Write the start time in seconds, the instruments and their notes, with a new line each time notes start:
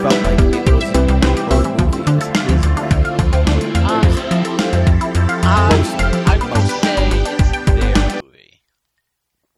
Already playing: string machine G3 B3 E4
0.10 synth pluck B3 E4 G4 B4, synth arpeggio sound E5, snare, closed hi-hat
0.24 fm bass E1, synth arpeggio sound E3, closed hi-hat
0.38 fm bass E1, synth arpeggio sound G3, synth pluck B3 E4 G4 D5, kick, closed hi-hat
0.53 synth arpeggio sound B3, closed hi-hat
0.66 fm bass C2, synth pluck C4 E4 G4 C5, string machine C4, synth arpeggio sound G4, kick, closed hi-hat
0.81 synth arpeggio sound E5, closed hi-hat
0.94 fm bass C2, synth arpeggio sound E3, synth pluck C4 E4 G4 B4, closed hi-hat
1.08 fm bass C2, synth arpeggio sound G3, closed hi-hat
1.22 fm bass C2, synth pluck C4 E4 G4 B4, synth arpeggio sound C4, snare, closed hi-hat
1.37 synth arpeggio sound G4, closed hi-hat
1.51 fm bass C2, synth pluck C4 E4 G4 C5, synth arpeggio sound E5, open hi-hat
1.64 synth arpeggio sound E3, closed hi-hat
1.78 fm bass D2, string machine D3 A3 C4 E4 F4, synth arpeggio sound F3, kick, closed hi-hat
1.93 synth arpeggio sound C4, closed hi-hat
2.07 fm bass D3, synth arpeggio sound D4, closed hi-hat
2.21 synth arpeggio sound A4, closed hi-hat
2.35 synth arpeggio sound F5, snare, closed hi-hat
2.49 fm bass D2, synth arpeggio sound F3, closed hi-hat
2.63 fm bass D2, closed hi-hat
2.77 synth arpeggio sound D4, closed hi-hat
2.91 fm bass D2, kick, closed hi-hat
3.05 synth arpeggio sound F5, closed hi-hat
3.19 fm bass D2, synth arpeggio sound F3, kick, closed hi-hat
3.33 fm bass D2, synth arpeggio sound C4, closed hi-hat
3.47 fm bass D2, synth arpeggio sound D4, snare, closed hi-hat
3.61 closed hi-hat
3.75 fm bass E2, synth arpeggio sound F5, closed hi-hat
3.89 synth arpeggio sound F3, closed hi-hat
4.03 fm bass F2, synth arpeggio sound F3, string machine F3 G4 A4, kick, closed hi-hat
4.17 synth arpeggio sound C4, closed hi-hat
4.31 fm bass F3, synth arpeggio sound E4, closed hi-hat
4.45 synth arpeggio sound A4, closed hi-hat
4.59 synth arpeggio sound F5, snare, closed hi-hat
4.73 fm bass F2, synth arpeggio sound F3, closed hi-hat
4.87 fm bass F2, kick, closed hi-hat
5.01 synth arpeggio sound E4, closed hi-hat
5.15 fm bass F2, closed hi-hat
5.29 synth arpeggio sound F5, closed hi-hat
5.43 fm bass F2, synth arpeggio sound F3, closed hi-hat
5.57 fm bass F2, synth arpeggio sound C4, closed hi-hat
5.71 fm bass F2, synth arpeggio sound E4, snare, closed hi-hat
5.85 closed hi-hat
5.99 fm bass F1, synth arpeggio sound F5, closed hi-hat
6.13 synth arpeggio sound F3, closed hi-hat
6.27 fm bass G1, synth arpeggio sound G3, string machine B3 D4, kick, closed hi-hat
6.41 synth arpeggio sound B3, closed hi-hat
6.55 fm bass G2, synth arpeggio sound D4, closed hi-hat
6.69 synth arpeggio sound B4, closed hi-hat
6.83 synth arpeggio sound G5, snare, closed hi-hat
6.97 fm bass G1, synth arpeggio sound G3, closed hi-hat
7.11 fm bass G1, closed hi-hat
7.25 synth arpeggio sound D4, closed hi-hat
7.39 fm bass G1, kick, closed hi-hat
7.53 synth arpeggio sound G5, closed hi-hat
7.67 fm bass G1, synth arpeggio sound G3, kick, closed hi-hat
7.81 fm bass G1, synth arpeggio sound B3, closed hi-hat
7.95 fm bass G1, synth arpeggio sound D4, snare, closed hi-hat
8.10 closed hi-hat